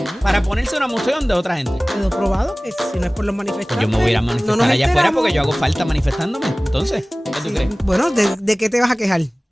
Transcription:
0.07 clap, cabasa
0.21 A1, closed hi-hat
0.29 D3 G3 B3 C4 E4, clap, closed hi-hat, cabasa
0.44 cross-stick, closed hi-hat, cabasa
0.51 D1, kick, cabasa
0.67 C5, clap, closed hi-hat
0.75 C5, closed hi-hat, cabasa
0.89 D5, closed hi-hat, cabasa
0.98 G3 C4 E4 F4 A4 D5, clap, cabasa
1.12 closed hi-hat
1.21 F1, closed hi-hat, cabasa
1.35 closed hi-hat, cabasa
1.43 cabasa
1.58 closed hi-hat
1.66 G3 C4 E4 F4 A4, kick, closed hi-hat, cabasa
1.80 D2 C5, cross-stick, closed hi-hat, cabasa
1.89 G3 C4 E4 F4 A4, clap, cabasa
2.03 A1, closed hi-hat
2.11 C4 F4 A4 A#4 D5 F5, cross-stick, closed hi-hat, cabasa
2.26 G1, closed hi-hat, cabasa
2.34 G1, kick, cabasa
2.48 D5, closed hi-hat
2.57 D5, closed hi-hat, cabasa
2.71 D5, closed hi-hat, cabasa
2.80 C4 F4 A4 A#4 D5, clap, cabasa
2.94 kick, closed hi-hat
3.02 A#1, cross-stick, closed hi-hat, cabasa
3.16 kick, closed hi-hat, cabasa
3.25 cabasa
3.39 closed hi-hat
3.47 C4 F4 A4 A#4 D5, closed hi-hat, cabasa
3.62 closed hi-hat, cabasa
3.71 C4 F4 A4 A#4 D5, clap, cabasa
3.85 closed hi-hat
3.93 A#1 D#3 G#3 C4 C#4 F4, clap, closed hi-hat, cabasa
4.07 cross-stick, closed hi-hat, cabasa
4.16 A#1, kick, cabasa
4.30 G#4, clap, closed hi-hat
4.38 G#4, closed hi-hat, cabasa
4.53 A#4, closed hi-hat, cabasa
4.61 D#3 G#3 C4 C#4 F4 A#4, clap, cabasa
4.76 closed hi-hat
4.84 C#2, closed hi-hat, cabasa
4.98 closed hi-hat, cabasa
5.07 cabasa
5.21 closed hi-hat
5.30 D#3 G#3 C4 C#4 F4, kick, closed hi-hat, cabasa
5.44 A#2 G#4, cross-stick, closed hi-hat, cabasa
5.52 D#3 G#3 C4 C#4 F4, clap, cabasa
5.66 F2, closed hi-hat
5.75 D3 G3 B3 C4 E4, cross-stick, closed hi-hat, cabasa
5.88 A1, closed hi-hat, cabasa
5.98 A1, kick, cabasa
6.12 G4, clap, closed hi-hat
6.20 G4, closed hi-hat, cabasa
6.34 A4, closed hi-hat, cabasa
6.43 D3 G3 B3 C4 E4, clap, cabasa
6.58 kick, closed hi-hat
6.66 C2, cross-stick, closed hi-hat, cabasa
6.80 G4, kick, closed hi-hat, cabasa
6.89 G4, cabasa
7.03 closed hi-hat
7.11 E4, closed hi-hat, cabasa
7.25 D3 G3 B3 C4 E4, closed hi-hat, cabasa
7.34 clap, cabasa
7.48 closed hi-hat
7.56 A1 D3 G3 B3 C4 E4, clap, closed hi-hat, cabasa
7.71 cross-stick, closed hi-hat, cabasa
7.80 D1 C4 E4 F4 G4, kick, cabasa
7.94 C5, clap, closed hi-hat
8.02 C5, closed hi-hat, cabasa
8.16 D5, closed hi-hat, cabasa
8.25 G3 C4 E4 F4 A4 D5, clap, cabasa

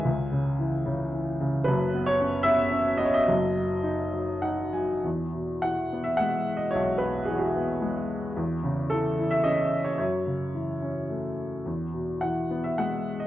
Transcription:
Already playing: G#5
0.05 C#2
0.32 C#3
0.59 E3
0.86 C#3
1.13 E3
1.41 C#3
1.64 F#1 F#2 B4
1.94 B3
2.06 C#5
2.21 C#4
2.43 B3 E5
2.72 C#4
2.97 B3 D#5
3.05 C#5
3.14 D#5
3.28 F#1 F#2
3.56 F#3
3.83 D#4
4.12 F#3
4.42 D#4 F#5
4.73 F#3 G#5
5.04 E2
5.34 B2
5.62 E3 F#5
5.93 B3
6.04 E5
6.17 G#3 F#5
6.57 D#5
6.71 C#5
6.75 B1
6.98 B4
7.02 B2
7.25 E3 G#4
7.35 F#4 G#4
7.56 B3
7.82 G#3
8.37 E2
8.63 C#3
8.90 E3 A4
9.19 E4
9.31 E5
9.44 C#4 D#5
9.84 C#5
9.98 F#2 C#5
10.26 C#3
10.54 E3
10.82 C#4
11.10 A3
11.66 E2
11.93 B2
12.21 E3 F#5
12.51 B3
12.64 E5
12.78 G#3 F#5
13.20 D#5

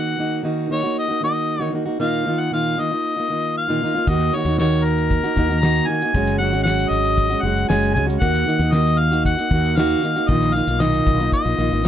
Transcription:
Already playing: D#3 A#3 D#4 F#4 F#5
0.17 D#3 A#3 D#4 F#4
0.43 D#3 A#3 D#4 F#4
0.69 D#3 A#3 D#4 F#4 C#5
0.83 A#3 D#4 F#4
0.99 D#5
1.08 A#3 D#4 F#4
1.21 D#3 A#3 D#4 F#4 D#5
1.59 D#3 A#3 D#4 F#4
1.72 D#3 A#3 D#4 F#4
1.86 A#3 D#4 F#4
1.99 A#2 D#3 A#3 D#4 F4 F5
2.25 D#3 A#3 D#4 F4
2.40 F#5
2.51 A#2 D#3 A#3 D#4 F4 F5
2.78 D#3 A#3 D#4 F4 D#5
2.91 A#3 D#4 F4
3.16 A#3 D#4 F4
3.30 D#3 A#3 D#4 F4
3.57 F5
3.68 A#2 D#3 A#3 D#4 F4
3.82 D#3 A#3 D#4 F4
3.95 A#3 D#4 F4
4.07 D#2 D#3 A#3 D#4 F#4 D#5, kick, shaker
4.20 snare, shaker
4.34 D#3 A#3 D#4 F#4 C#5
4.45 D#2 D#4 F#4, shaker
4.49 A#3
4.58 D#3 A#3 D#4 F#4 C#5, snare, tambourine, shaker
4.72 shaker
4.85 A#4, shaker
4.98 shaker
5.11 kick, shaker
5.24 A#3 D#4 F#4, shaker
5.36 D#2 D#3 A#3 D#4 F#4, kick, shaker
5.49 A#3 D#4 F#4, shaker
5.61 D#3 A#3 D#4 F#4 A#5, snare, tambourine, shaker
5.76 shaker
5.87 D#3 A#3 D#4 G#5
5.92 F#4
6.02 A#3 D#4 F#4, shaker
6.14 F#1 F#3 G#3 C#4 F#4, kick, shaker
6.27 snare, shaker
6.38 F#3 G#3 F#5
6.42 C#4 F#4
6.52 G#1 G#3 C#4 F#4, shaker
6.63 F#3 G#3 C#4 F#5, snare, tambourine, shaker
6.68 F#4
6.79 shaker
6.89 G#1 D#5, shaker
7.05 shaker
7.18 kick, shaker
7.30 G#3 C#4 F#4, shaker
7.42 F#1 F#3 G#3 F#5
7.46 C#4 F#4
7.57 shaker
7.68 F#1 F#3 G#3 C#4 F#4 G#5, snare, tambourine, shaker
7.83 shaker
7.94 C#2 F#3 G#3 C#4 G#5, shaker
7.98 F#4
8.07 C#4 F#4, shaker
8.11 G#3
8.20 D#2 D#3 A#3 D#4 F#4 F#5, kick, shaker
8.35 snare, shaker
8.46 D#3 A#3 D#4 F#4, shaker
8.59 D#2 D#4 F#4, shaker
8.64 A#3
8.72 D#3 A#3 D#4 F#4 D#5, snare, tambourine, shaker
8.86 shaker
8.98 F5
9.11 A#3 D#4 F#4, shaker
9.25 F#5, kick, shaker
9.37 A#3 D#4 F#4, shaker
9.51 D#2 D#3 A#3 D#4 F#4, kick
9.64 shaker
9.75 D#3 A#3 D#4 F5, snare, tambourine, shaker
9.79 F#4
9.91 shaker
10.03 D#3 A#3 D#4 F#4, shaker
10.16 A#3 D#4 F#4, shaker
10.28 A#1 A#2 D#3 A#3 D#4 F4 D#5, kick, shaker
10.42 snare, shaker
10.54 D#3 A#3 D#4 F4 F5, shaker
10.67 B1 A#3 D#4 F4, shaker
10.80 A#2 D#3 A#3 D#4 F4 D#5, snare, tambourine, shaker
10.93 shaker
11.07 B1, kick, shaker
11.19 A#3 D#4 F4, shaker
11.32 D#5, kick, shaker
11.45 A#1 A#3 D#4 F4, shaker
11.58 A#1 D#3 A#3 D#4 F4, shaker
11.71 G#1 A#3 D#4 F4, shaker
11.83 A#1 A#2 D#3, tambourine

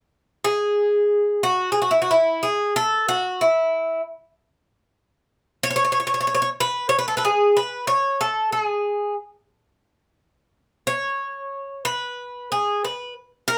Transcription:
0.44 G#4
1.43 F#4
1.72 G#4
1.82 F#4
1.91 E4
2.02 F#4
2.11 E4
2.43 G#4
2.76 A4
3.09 F#4
3.41 E4
5.63 C#5
5.70 C#5
5.76 C#5
5.85 C#5
5.92 C#5
6.00 C#5
6.07 C#5
6.14 C#5
6.21 C#5
6.27 C#5
6.35 C#5
6.42 C#5
6.60 B4
6.89 C#5
6.99 B4
7.08 A4
7.17 A4 B4
7.25 G#4
7.57 B4
7.87 C#5
8.21 A4
8.52 G#4
10.87 C#5
11.85 B4
12.52 G#4
12.85 B4
13.48 A#4

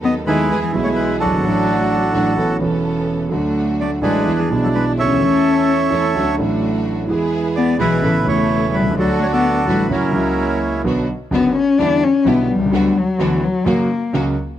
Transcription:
Already playing: D#2 D#3 F#3 B3 D#4 A4
0.04 B3 D#5
0.26 D#2 D#3 F#3 G#3 B3 D#4 E4 G#4 A4 B4
0.50 E2 E3 G#3 B3 E4 G#4
0.61 E3 G#4
0.72 B1 B2 E3 G#3 B3 E4 G#4
0.84 A3 C#5
0.95 G#3 B4
1.20 F#3 D4 F#4 A4
1.25 F#1
1.31 G1
1.37 G#1
1.43 A1 A2 F#3 A3 D4 F#4 A4
2.12 A1 A2 F#3 A3 D4 F#4 A4
2.36 A1 A2 E3 B3 C#4 A4
2.59 E1 E2 E3 B3 C#4 A4
2.63 A4
3.29 D2 D3 F#3 A3 D4 F#4
3.33 A4
3.81 A3 D5
4.01 A1 A2 F#3 G#3 A3 D4 F#4 G#4 A4 B4
4.25 E2 E3 G#3 B3 D4 E4 G#4
4.39 E3 G#4
4.49 B1 B2 E3 G#3 B3 D4 E4 G#4
4.63 F#3 A4
4.74 G#3 B4
4.98 C#4 A4 C#5 E5
5.03 C#2
5.08 D2
5.14 D#2
5.20 E2 E3 A3 C#4 E4 A4
5.90 E2 E3 A3 C#4 E4 A4
6.15 D2 D3 F#3 A3 D4 F#4 A4
6.36 A1 A2 F#3 A3 D4 F#4
6.40 A4
7.08 E2 E3 G#3 B3 E4 G#4
7.56 B3 D5
7.78 B1 B2 E3 G#3 B3 E4 G#4 B4
8.02 A1 A2 C#3 A3 B3 C#4 E4 A4
8.23 E1 E2 C#3 A3 B3 C#4 A4
8.27 E4 C#5
8.72 G3 B4
8.79 B1
8.84 C2
8.90 C#2
8.95 D2 D3 F#3 A3 D4 F#4
9.00 A4
9.19 A3 C#5
9.30 B3 F#4 A4 D5
9.65 A1 A2 D3 F#3 G3 A3 D4 F#4
9.69 B4
9.89 F#2 C#3 F#3 A#3 C#4 E4 F#4 A#4
10.12 C#2 C#3 F#3 A#3 E4 F#4
10.84 B1 B2 D3 F#3 B3 D4 F#4
11.31 F#1 F#2 D3 F#3 B3 D4 F#4
11.57 C#4
11.78 E2 D3 E3 G3 B3 D4 E4 G4
12.04 C#4
12.25 B1 B2 D3 G3 B3 D4 E4 G4
12.51 B1 G3
12.59 C2
12.65 C#2
12.71 D2 D3 F#3 B3 D4 F#4
12.98 F#3
13.19 D2 D3 E3 F#3 B3 D4 F#4
13.44 F#3
13.65 F#2 C#3 F#3 A#3 C#4 F#4
14.13 C#2 C#3 F#3 A#3 C#4 F#4

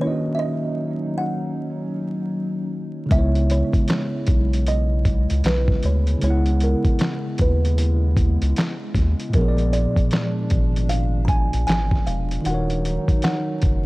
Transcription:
Already playing: D#3 A#3
0.00 F#3 C#4 D#4 E4 C#5
0.07 F#4 D#5
0.35 E5
0.39 D#5
1.18 F#5
3.06 C#3 G#3
3.11 C#2 C#3 G#3 B3 C#4 E4 E5, kick, closed hi-hat
3.15 E4 C#5
3.35 closed hi-hat
3.50 C#5, closed hi-hat
3.73 kick, closed hi-hat
3.88 snare, clap, closed hi-hat
4.27 B1, kick, closed hi-hat
4.53 closed hi-hat
4.67 D#5, closed hi-hat
5.05 kick, closed hi-hat
5.30 C#2, closed hi-hat
5.44 B1 B4, snare, clap, closed hi-hat
5.68 kick
5.72 snare
5.83 D2 C#5, closed hi-hat
6.07 closed hi-hat
6.18 C#3 G#3, closed hi-hat
6.23 C#2 B3 C#5
6.27 E4 F#5
6.46 closed hi-hat
6.60 A#4, closed hi-hat
6.85 kick, closed hi-hat
6.99 snare, clap, closed hi-hat
7.38 D#2 B4, kick, closed hi-hat
7.65 closed hi-hat
7.78 closed hi-hat
8.17 kick, closed hi-hat
8.42 C#2, closed hi-hat
8.56 snare, clap, closed hi-hat
8.94 D#2, kick, snare, closed hi-hat
9.20 closed hi-hat
9.29 A#2 F3, closed hi-hat
9.34 A#1 A#2 B3 D4 A#4, kick
9.39 G#4 C#5
9.48 D5
9.58 closed hi-hat
9.73 D5, closed hi-hat
9.96 kick, closed hi-hat
10.11 snare, clap, closed hi-hat
10.50 G#1, kick, closed hi-hat
10.76 closed hi-hat
10.89 F5, closed hi-hat
11.25 A#5, kick, closed hi-hat
11.29 G#5
11.53 A#1, closed hi-hat
11.67 G#1 G#5, snare, clap, closed hi-hat
11.91 kick
11.95 snare
12.06 E1 F5, closed hi-hat
12.31 closed hi-hat
12.41 D#3 D#4, closed hi-hat
12.46 D#1 F#3 C#4 D#4 F#4 F#5
12.51 A#4 C#5
12.70 closed hi-hat
12.85 closed hi-hat
13.08 kick, closed hi-hat
13.22 F#5, snare, clap, closed hi-hat
13.62 F#1, kick, closed hi-hat

